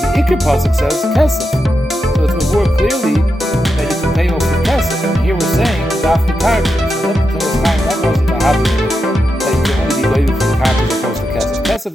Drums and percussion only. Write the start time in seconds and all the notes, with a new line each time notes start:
0.15 kick
0.28 high conga
0.40 open hi-hat
0.65 kick
0.90 open hi-hat
1.15 kick
1.40 open hi-hat
1.53 low conga
1.65 kick
1.90 open hi-hat
2.15 kick
2.28 high conga
2.40 open hi-hat
2.53 kick, high conga
2.65 kick
2.90 open hi-hat
3.15 kick
3.40 open hi-hat
3.54 low conga
3.65 kick, snare
3.79 open hi-hat
3.90 open hi-hat
4.15 kick
4.29 high conga
4.40 open hi-hat
4.65 kick, snare
4.90 open hi-hat
5.15 kick
5.40 open hi-hat
5.53 low conga
5.65 kick, snare
5.90 open hi-hat
6.15 kick
6.28 high conga
6.40 open hi-hat
6.65 kick, snare
6.90 open hi-hat
7.15 kick
7.40 open hi-hat
7.54 low conga
7.65 kick, snare
7.78 open hi-hat
7.90 open hi-hat
8.15 kick
8.28 high conga
8.40 open hi-hat
8.65 kick, snare
8.90 open hi-hat
9.15 kick
9.40 open hi-hat
9.53 low conga
9.65 kick, snare
9.90 open hi-hat
10.15 kick
10.28 high conga
10.40 open hi-hat
10.53 kick
10.65 kick, snare
10.90 open hi-hat
11.16 shaker
11.41 shaker
11.54 shaker
11.65 snare, shaker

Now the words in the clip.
the ikr pasuk says kesef. So it's mavur clearly that you can pay off with kesef, and here we're saying dafke karka. So Zok the Chaim that wasn't a havim in it that you can only be goyve from karka as opposed to kesef. Kesef